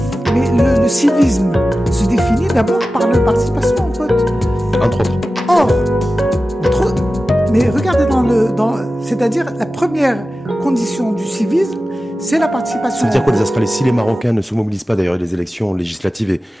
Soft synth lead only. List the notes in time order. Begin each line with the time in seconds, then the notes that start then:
0.59 C#5
1.08 D#5
1.55 C#5
2.19 F5
2.68 A#4
3.00 C#5
3.14 A#4
3.64 B4
4.10 A#4
4.74 B4
5.70 B4
6.19 C#5
6.65 B4
7.29 D#5
7.93 C#5